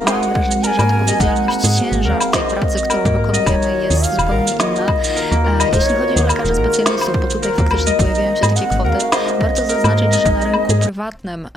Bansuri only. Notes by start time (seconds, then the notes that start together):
0.07 G#5
0.12 F#5
0.64 G#5 A#5
1.20 F#5
2.05 F#5
2.10 F5
2.33 D#5
2.62 D#5
3.47 C#5
4.03 F5
4.60 D#5
5.73 C#5
6.30 A#4
6.86 C5
8.00 D#5
8.56 F#5
8.84 F#5
8.89 F5
9.13 D#5 F5